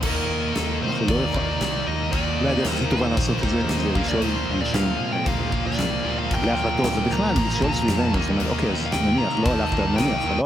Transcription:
0.03 fingered electric bass D#2, overdriven electric guitar D#3 A#3 D#4, lead electric guitar A#4, kick, crash
0.30 fingered electric bass D#2
0.55 fingered electric bass D#2, lead electric guitar A4, snare, crash
0.82 fingered electric bass C3, lead electric guitar C5
1.08 fingered electric bass D#2, lead electric guitar D5, kick, crash
1.34 fingered electric bass D#2, overdriven electric guitar D#3 A#3 D#4, kick
1.61 fingered electric bass C2, overdriven electric guitar D#3 A#3 D#4, snare, crash
1.86 fingered electric bass D#2, distorted electric guitar D#3 A#3 D#4, lead electric guitar D#5
2.12 fingered electric bass D#2, overdriven electric guitar D#3 A#3 D#4, lead electric guitar D5, kick, crash
2.64 fingered electric bass D#2, snare, crash
2.71 lead electric guitar C5
2.90 fingered electric bass D#2, lead electric guitar C5
3.17 fingered electric bass A#1, kick, crash
3.42 fingered electric bass D#2, overdriven electric guitar D#3 A#3 D#4, kick
3.68 fingered electric bass D#2, overdriven electric guitar D#3 A#3 D#4, snare, crash
3.94 fingered electric bass D2, overdriven electric guitar A#2 F3 A#3, lead electric guitar F5, kick
4.08 lead electric guitar D5
4.21 fingered electric bass D2, lead electric guitar C5, crash
4.48 fingered electric bass D2
4.61 lead electric guitar D5
4.74 fingered electric bass D2, lead electric guitar F5, snare, crash
5.00 fingered electric bass C3
5.12 lead electric guitar G5
5.26 fingered electric bass D2, overdriven electric guitar A#2 F3 A#3, lead electric guitar F5, kick, crash
5.52 fingered electric bass D2, overdriven electric guitar A#2 F3 A#3, kick
5.67 lead electric guitar D5
5.78 fingered electric bass C2, distorted electric guitar A#2 F3 A#3, snare, crash
6.05 fingered electric bass D2, overdriven electric guitar A#2 F3 A#3
6.19 lead electric guitar F5
6.31 fingered electric bass D2, lead electric guitar G5, kick, crash
6.83 fingered electric bass D2, snare, crash
7.10 fingered electric bass D2, lead electric guitar A#5
7.36 fingered electric bass A1, overdriven electric guitar A#2 F3 A#3, kick, crash
7.62 fingered electric bass D2, overdriven electric guitar A#2 F3 A#3, lead electric guitar A#5, kick
7.87 fingered electric bass F2, distorted electric guitar A#2 F3 A#3, snare, crash
7.99 lead electric guitar A5
8.14 fingered electric bass D#2, overdriven electric guitar D#3 A#3 D#4, kick
8.40 fingered electric bass D#2, crash
8.68 fingered electric bass D#2
8.86 lead electric guitar F5
8.92 fingered electric bass D#2, lead electric guitar G5, snare, crash
9.18 fingered electric bass C3, lead electric guitar A#5
9.44 fingered electric bass D#2, overdriven electric guitar D#3 A#3, lead electric guitar A5, kick, crash
9.49 overdriven electric guitar D#4
9.72 fingered electric bass D#2, overdriven electric guitar D#3 A#3 D#4, kick
9.96 fingered electric bass C2, distorted electric guitar D#3 A#3, lead electric guitar G5, snare, crash
10.00 distorted electric guitar D#4
10.24 fingered electric bass D#2, overdriven electric guitar D#3 A#3 D#4

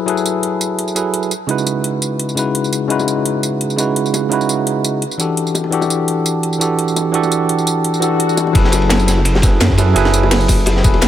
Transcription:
Already playing: tine electric piano F#3 E4 G#4 A4 B4
0.06 tine electric piano F#3 E4 G#4 A4 B4, closed hi-hat
0.17 tambourine
0.26 closed hi-hat, tambourine
0.43 closed hi-hat
0.61 closed hi-hat, tambourine
0.79 closed hi-hat
0.88 tambourine
0.95 tine electric piano F#3 E4 G#4 A4 B4, closed hi-hat, tambourine
1.14 closed hi-hat
1.23 tambourine
1.31 closed hi-hat, tambourine
1.47 tine electric piano C#3 G#3 D#4 E4 F#4 B4, closed hi-hat
1.58 tambourine
1.67 closed hi-hat, tambourine
1.84 closed hi-hat
2.02 closed hi-hat, tambourine
2.19 closed hi-hat
2.29 tambourine
2.35 tine electric piano C#3 G#3 D#4 E4 F#4 B4, closed hi-hat, tambourine
2.55 closed hi-hat
2.64 tambourine
2.73 closed hi-hat, tambourine
2.88 tine electric piano C#3 G#3 D#4 E4 F#4 B4, closed hi-hat
2.99 tambourine, high bongo
3.08 closed hi-hat, tambourine
3.25 closed hi-hat
3.43 closed hi-hat, tambourine
3.61 closed hi-hat
3.70 tambourine
3.76 tine electric piano C#3 G#3 D#4 E4 F#4 B4, closed hi-hat, tambourine
3.96 closed hi-hat
4.06 tambourine
4.14 closed hi-hat, tambourine, high bongo
4.29 tine electric piano C#3 G#3 D#4 E4 F#4 B4, closed hi-hat
4.41 tambourine
4.49 closed hi-hat, tambourine
4.67 closed hi-hat
4.84 closed hi-hat, tambourine
5.02 closed hi-hat
5.11 tambourine
5.18 tine electric piano E3 D4 F#4 G4 A4, closed hi-hat, tambourine
5.37 closed hi-hat
5.47 tambourine
5.55 closed hi-hat, tambourine, high bongo
5.64 high bongo
5.71 tine electric piano E3 D4 F#4 G4 A4, closed hi-hat
5.82 tambourine, high bongo
5.90 closed hi-hat, tambourine
6.08 closed hi-hat
6.26 closed hi-hat, tambourine
6.43 closed hi-hat
6.53 tambourine
6.59 tine electric piano E3 D4 F#4 G4 A4, closed hi-hat, tambourine
6.79 closed hi-hat
6.88 tambourine
6.96 closed hi-hat, tambourine, high bongo
7.12 tine electric piano E3 D4 F#4 G4 A4, closed hi-hat
7.23 tambourine, high bongo
7.32 closed hi-hat, tambourine
7.49 closed hi-hat
7.58 tambourine
7.67 closed hi-hat, tambourine
7.84 closed hi-hat, swell
7.94 tambourine
8.00 tine electric piano E3 D4 F#4 G4 A4, closed hi-hat, tambourine
8.20 closed hi-hat
8.29 tambourine
8.37 closed hi-hat, tambourine, high bongo
8.47 high bongo
8.53 detuned saw bass F#1, tine electric piano F#3 E4 G#4 A4 B4, kick, closed hi-hat, ride
8.64 snare
8.72 closed hi-hat, ride, tambourine, high bongo
8.82 ride
8.90 snare, closed hi-hat, ride, high bongo
8.99 ride, tambourine
9.07 snare, closed hi-hat, ride, tambourine
9.18 high bongo
9.25 closed hi-hat, ride
9.35 snare, high bongo
9.42 tine electric piano F#3 E4 G#4 A4 B4, kick, snare, closed hi-hat, ride, tambourine
9.60 detuned saw bass F#2, snare, closed hi-hat, ride, high bongo
9.70 kick, snare
9.77 tine electric piano F#3 E4 G#4 A4 B4, closed hi-hat, ride, tambourine, high bongo
9.94 detuned saw bass F#1, tine electric piano F#3 E4 G#4 A4 B4, closed hi-hat, ride
10.05 snare, high bongo
10.14 closed hi-hat, ride, tambourine
10.23 high bongo
10.31 snare, closed hi-hat, open hi-hat
10.41 tambourine
10.48 kick, open hi-hat, ride, tambourine, high bongo
10.66 closed hi-hat, ride, high bongo
10.76 snare
10.83 detuned saw bass E1, tine electric piano F#3 E4 G#4 A4 B4, kick, closed hi-hat, ride, tambourine
10.94 ride, high bongo
11.01 detuned saw bass F#1, snare, closed hi-hat, ride

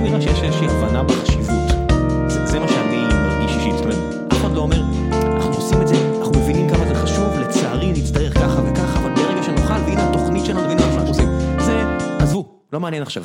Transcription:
Already playing: tine electric piano F3 A3 C4 D4 A4 A#4 C5 D5
0.07 fingered electric bass D3, clean electric guitar D4 A4, closed hi-hat, muted triangle
0.27 fingered electric bass D#2, tine electric piano F3 G3 D5, horn section G3 D#4 C5, clean electric guitar F4 A#4, kick, closed hi-hat, muted triangle
0.47 fingered electric bass D#3, clean electric guitar A#3 D#4, closed hi-hat, muted triangle
0.68 fingered electric bass D#2, closed hi-hat, triangle
0.88 fingered electric bass D#2, closed hi-hat, muted triangle
1.08 snare, closed hi-hat, muted triangle
1.29 fingered electric bass D2, kick, muted triangle
1.48 fingered electric bass D2, tine electric piano F4 F5, open hi-hat, triangle
1.70 fingered electric bass C#2, kick, snare, closed hi-hat, muted triangle
1.89 fingered electric bass C2, tine electric piano D#3 F3 A#3 D#4 D5 D#5, horn section G3 F4 A#4, kick, closed hi-hat, muted triangle
2.09 closed hi-hat, muted triangle
2.29 closed hi-hat, triangle
2.49 kick, closed hi-hat, muted triangle
2.62 tine electric piano C#5
2.69 tine electric piano D4 D5, snare, closed hi-hat, muted triangle
2.91 closed hi-hat, muted triangle
3.10 fingered electric bass D2, kick, closed hi-hat, triangle
3.30 closed hi-hat, muted triangle
3.50 tine electric piano A#3 A#4, closed hi-hat, muted triangle
3.70 snare, closed hi-hat, muted triangle
3.91 closed hi-hat, triangle
4.11 closed hi-hat, muted triangle
4.31 fingered electric bass D2, tine electric piano C4 C5, snare, closed hi-hat, muted triangle
4.51 muted triangle
4.71 fingered electric bass D2, horn section D3 C4 F4, tine electric piano F3 A3 C4, kick, closed hi-hat, triangle
4.92 snare, closed hi-hat, muted triangle
5.11 tine electric piano A3 A4, closed hi-hat, muted triangle
5.31 muted triangle
5.52 muted fingered electric bass stroke, closed hi-hat, triangle
5.72 fingered electric bass D3, tine electric piano A3 A4, kick, closed hi-hat, muted triangle
5.93 snare, closed hi-hat, muted triangle
6.13 closed hi-hat, muted triangle
6.33 fingered electric bass D2, clean electric guitar D4 G4, kick, closed hi-hat, triangle
6.54 fingered electric bass D3, clean electric guitar D4 A4, closed hi-hat, muted triangle
6.73 fingered electric bass D#2, horn section D#3 G4 D5, tine electric piano F3 G3 D5, clean electric guitar F4 A#4, kick, closed hi-hat, muted triangle
6.94 clean electric guitar A#3 D#4, closed hi-hat, muted triangle
7.14 fingered electric bass D2, closed hi-hat, triangle
7.34 closed hi-hat, muted triangle
7.54 snare, closed hi-hat, muted triangle
7.76 fingered electric bass D2, muted triangle
7.95 fingered electric bass C#2, closed hi-hat, triangle
8.16 kick, closed hi-hat, muted triangle
8.35 fingered electric bass C2, horn section A#2 G3 D#4, tine electric piano D#3 F3 A#3 C4 D4 C5, kick, closed hi-hat, muted triangle
8.55 closed hi-hat, muted triangle
8.75 closed hi-hat, triangle
8.95 kick, closed hi-hat, muted triangle
9.16 tine electric piano D4 D5, snare, closed hi-hat, muted triangle
9.36 muted triangle
9.57 fingered electric bass D2, kick, closed hi-hat, triangle
9.77 closed hi-hat, muted triangle
9.96 tine electric piano F3 A#3 D4 D#4 F4 F5, closed hi-hat, muted triangle
10.17 closed hi-hat, muted triangle
10.37 closed hi-hat, triangle
10.57 tine electric piano D#4 D#5, closed hi-hat, muted triangle
10.78 fingered electric bass D2, snare, closed hi-hat, muted triangle
10.99 closed hi-hat, muted triangle
11.18 fingered electric bass D2, horn section D3 C4 F4, tine electric piano F3 A3 C4 C5, kick, closed hi-hat, triangle
11.40 snare, closed hi-hat, muted triangle
11.58 tine electric piano D4 D5, closed hi-hat, muted triangle
11.79 closed hi-hat, muted triangle
11.99 muted fingered electric bass stroke, closed hi-hat, triangle
12.19 fingered electric bass D3, kick, closed hi-hat, muted triangle

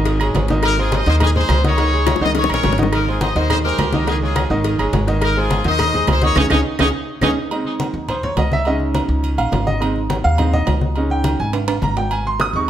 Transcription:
Already playing: upright bass G#1, grand piano D#3 D#4 D#5
0.05 cowbell, high conga, low agogo
0.20 grand piano G#3 G#4 C#5, high conga, low agogo, claves
0.34 upright bass G#1, grand piano G#3 G#4 C#5, cowbell, high conga, low timbale, low agogo
0.48 grand piano D#3 D#4 D#5, cowbell, high conga
0.63 horn section D#4 A#4, cowbell, high conga, low agogo, claves
0.78 grand piano G#3 G#4 C5, horn section F4 G#4, high conga
0.92 horn section C5 D#5, cowbell, high conga, low timbale, low agogo
1.06 upright bass D#2, grand piano D#3 D#4 D#5, horn section G#4 C5, cowbell, high conga
1.20 horn section D#4 G#4, cowbell, high conga, low conga, low agogo, claves
1.35 grand piano G#3 G#4 C5, horn section G#4 C5, high conga, low conga
1.49 upright bass C#2, cowbell, high conga, low timbale, low agogo, claves
1.64 grand piano D#3 D#4 D#5, horn section G#4 C#5, cowbell, high conga
1.77 grand piano D#3 D#4 D#5, cowbell, high conga, low agogo
1.93 grand piano G#3 G#4 C#5, high conga
2.06 cowbell, high bongo, high conga, low timbale, low agogo, claves
2.16 high bongo
2.21 upright bass C#2, grand piano D#3 D#4 D#5, horn section C5 D#5, high conga
2.26 low bongo
2.35 horn section G#4 C#5, cowbell, low bongo, high conga, low agogo
2.44 low bongo
2.49 upright bass A#1, grand piano G#3 G#4 C#5, horn section A#4 C#5, high conga, low agogo, claves
2.54 low bongo
2.63 upright bass G#1, grand piano G#3 G#4 C#5, cowbell, low bongo, high conga, low timbale, low agogo
2.72 low bongo
2.78 grand piano D#3 D#4 D#5, cowbell, high conga
2.83 low bongo
2.92 horn section D#4 A#4, cowbell, high conga, low agogo, claves
3.07 grand piano G#3 G#4 C5, horn section F4 G#4, high conga
3.21 horn section C5 D#5, cowbell, high conga, low timbale, low agogo
3.36 upright bass D#2, grand piano D#3 D#4 D#5, horn section G#4 C5, cowbell, high conga
3.50 horn section G#4 C5, cowbell, high conga, low conga, low agogo, claves
3.64 grand piano G#3 G#4 C5, horn section G4 A#4, high conga
3.78 upright bass C#2, cowbell, high conga, low timbale, low agogo, claves
3.93 grand piano D#3 D#4 D#5, cowbell, high conga
4.07 grand piano D#3 D#4 D#5, horn section D#4 G#4, cowbell, high conga, low agogo
4.22 grand piano G#3 G#4 C#5, horn section F4 G#4, high conga
4.36 cowbell, high conga, low timbale, low agogo, claves
4.50 upright bass G#1, grand piano D#3 D#4 D#5, high conga
4.64 cowbell, high conga, low agogo
4.79 upright bass G1, grand piano G#3 G#4 C#5, high conga, low agogo, claves
4.93 upright bass G#1, grand piano G#3 G#4 C#5, cowbell, high conga, low timbale, low agogo
5.07 grand piano D#3 D#4 D#5, cowbell
5.21 horn section D#4 A#4, cowbell, high conga, low agogo, claves
5.36 grand piano G#3 G#4 C5, horn section F4 G#4, high conga
5.50 cowbell, high conga, low timbale, low agogo
5.64 upright bass D#2, grand piano D#3 D#4 D#5, horn section C5 D#5, cowbell, high conga
5.79 cowbell, high conga, low conga, low agogo, claves
5.94 grand piano G#3 G#4 C5, high conga, low conga
6.07 upright bass C#2, horn section G#4 C5, cowbell, high conga, low timbale, low agogo, claves
6.22 grand piano D#3 D#4 D#5, horn section G#4 C#5, cowbell, high conga
6.36 upright bass C#2, grand piano C#4 D#4 G#4, horn section D#4 G#4 C#5, cowbell, high conga, high timbale, claves
6.50 upright bass C#2, grand piano C#4 D#4 G#4, horn section D#4 G#4 C#5, cowbell, high conga, high timbale, claves
6.79 upright bass C#2, grand piano C#4 D#4 G#4, horn section D#4 G#4 C#5, cowbell, high conga, high timbale, claves
7.21 upright bass C#2, grand piano C#4 D#4 G#4, horn section D#4 G#4 C#5, cowbell, high conga, high timbale, claves
7.51 grand piano G#3 C4 D#4, high conga, low agogo
7.65 high conga
7.80 high conga, low timbale, low agogo
7.94 upright bass D#2, high conga
8.09 grand piano C5, high conga, low conga, low agogo
8.23 grand piano C#5, high conga, low conga
8.37 upright bass C#2, grand piano D#5, high conga, low timbale, low agogo
8.52 grand piano E5, high conga
8.65 grand piano G#3 C#4 D#4 D#5, high conga, low agogo
8.80 high conga
8.95 high conga, low timbale, low agogo
9.09 upright bass C#2, high conga
9.23 high conga, low agogo
9.38 upright bass A#1, grand piano F5, high conga, low agogo
9.52 upright bass G#1, high conga, low timbale, low agogo
9.67 grand piano D#5, high conga
9.80 grand piano G#3 C4 D#4, high conga, low agogo
9.96 high conga
10.10 high conga, low timbale, low agogo
10.24 upright bass D#2, grand piano F5, high conga
10.38 grand piano G#3 C4 D#4, high conga, low conga, low agogo
10.54 grand piano D#5, high conga, low conga
10.67 upright bass C#2, high conga, low timbale, low agogo
10.81 high conga
10.96 grand piano G#3 C#4 D#4, high conga, low agogo
11.10 grand piano G5, high conga
11.24 high conga, low timbale, low agogo
11.39 upright bass G#1, grand piano G#5, high conga
11.53 high conga, high timbale, low agogo
11.68 high conga, high timbale, low agogo
11.82 upright bass G#1, grand piano A#5, high conga, low agogo
11.97 grand piano G5, low timbale
12.11 grand piano G#5, high conga, low agogo
12.25 grand piano C6, high conga
12.40 grand piano D#6, high conga, low timbale, low agogo
12.53 upright bass D#2, grand piano G#3 C4 D#4 C#6, high conga

